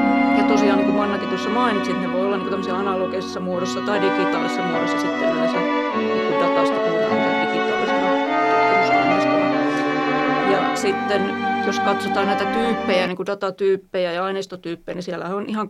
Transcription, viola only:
0, 0, Header, 1, 2, 480
1, 0, Start_track
1, 0, Key_signature, 2, "minor"
1, 0, Tempo, 843882
1, 570, Time_signature, 6, 3, 24, 8
1, 2014, Tempo, 796813
1, 3454, Tempo, 775194
1, 4414, Tempo, 813008
1, 4883, Key_signature, -2, "minor"
1, 5374, Tempo, 877193
1, 6814, Tempo, 958466
1, 7483, End_track
2, 0, Start_track
2, 0, Title_t, "Viola"
2, 0, Program_c, 0, 41
2, 0, Note_on_c, 0, 59, 46
2, 556, Note_off_c, 0, 59, 0
2, 571, Note_on_c, 0, 59, 36
2, 1309, Note_on_c, 0, 58, 35
2, 1317, Note_off_c, 0, 59, 0
2, 1904, Note_off_c, 0, 58, 0
2, 2015, Note_on_c, 0, 59, 33
2, 2251, Note_on_c, 0, 62, 38
2, 2260, Note_off_c, 0, 59, 0
2, 2493, Note_on_c, 0, 59, 37
2, 2502, Note_off_c, 0, 62, 0
2, 2735, Note_on_c, 0, 62, 40
2, 2744, Note_off_c, 0, 59, 0
2, 2966, Note_off_c, 0, 62, 0
2, 2970, Note_on_c, 0, 59, 42
2, 3218, Note_on_c, 0, 62, 37
2, 3227, Note_off_c, 0, 59, 0
2, 3449, Note_off_c, 0, 62, 0
2, 3452, Note_on_c, 0, 57, 42
2, 3687, Note_on_c, 0, 61, 43
2, 3696, Note_off_c, 0, 57, 0
2, 3940, Note_on_c, 0, 57, 47
2, 3949, Note_off_c, 0, 61, 0
2, 4174, Note_on_c, 0, 61, 46
2, 4183, Note_off_c, 0, 57, 0
2, 4404, Note_off_c, 0, 61, 0
2, 4408, Note_on_c, 0, 57, 47
2, 4645, Note_on_c, 0, 61, 46
2, 4654, Note_off_c, 0, 57, 0
2, 4878, Note_off_c, 0, 61, 0
2, 4882, Note_on_c, 0, 63, 48
2, 5225, Note_off_c, 0, 63, 0
2, 5244, Note_on_c, 0, 62, 45
2, 5603, Note_on_c, 0, 60, 47
2, 5611, Note_off_c, 0, 62, 0
2, 6324, Note_off_c, 0, 60, 0
2, 6328, Note_on_c, 0, 58, 37
2, 6982, Note_off_c, 0, 58, 0
2, 7033, Note_on_c, 0, 60, 46
2, 7271, Note_on_c, 0, 58, 37
2, 7279, Note_off_c, 0, 60, 0
2, 7483, Note_off_c, 0, 58, 0
2, 7483, End_track
0, 0, End_of_file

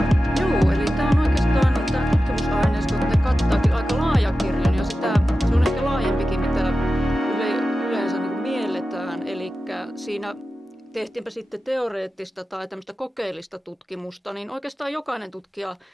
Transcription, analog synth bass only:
0, 0, Header, 1, 2, 480
1, 0, Start_track
1, 0, Key_signature, -6, "minor"
1, 0, Tempo, 504202
1, 1547, Time_signature, 4, 2, 24, 8
1, 11886, End_track
2, 0, Start_track
2, 0, Title_t, "Analog synth bass"
2, 0, Program_c, 0, 38
2, 0, Note_on_c, 0, 27, 92
2, 187, Note_off_c, 0, 27, 0
2, 231, Note_on_c, 0, 27, 84
2, 786, Note_off_c, 0, 27, 0
2, 827, Note_on_c, 0, 27, 93
2, 1147, Note_off_c, 0, 27, 0
2, 1191, Note_on_c, 0, 37, 102
2, 1281, Note_off_c, 0, 37, 0
2, 1307, Note_on_c, 0, 34, 92
2, 1495, Note_off_c, 0, 34, 0
2, 1547, Note_on_c, 0, 27, 93
2, 1643, Note_off_c, 0, 27, 0
2, 1787, Note_on_c, 0, 27, 93
2, 2107, Note_off_c, 0, 27, 0
2, 2151, Note_on_c, 0, 27, 82
2, 2706, Note_off_c, 0, 27, 0
2, 2747, Note_on_c, 0, 27, 85
2, 3067, Note_off_c, 0, 27, 0
2, 3111, Note_on_c, 0, 37, 97
2, 3201, Note_off_c, 0, 37, 0
2, 3227, Note_on_c, 0, 34, 87
2, 3416, Note_off_c, 0, 34, 0
2, 3466, Note_on_c, 0, 27, 97
2, 3563, Note_off_c, 0, 27, 0
2, 3707, Note_on_c, 0, 27, 89
2, 4027, Note_off_c, 0, 27, 0
2, 4071, Note_on_c, 0, 27, 82
2, 4626, Note_off_c, 0, 27, 0
2, 4907, Note_on_c, 0, 34, 86
2, 5095, Note_off_c, 0, 34, 0
2, 5147, Note_on_c, 0, 34, 84
2, 5243, Note_off_c, 0, 34, 0
2, 5271, Note_on_c, 0, 39, 93
2, 5361, Note_off_c, 0, 39, 0
2, 5387, Note_on_c, 0, 27, 93
2, 6789, Note_off_c, 0, 27, 0
2, 11886, End_track
0, 0, End_of_file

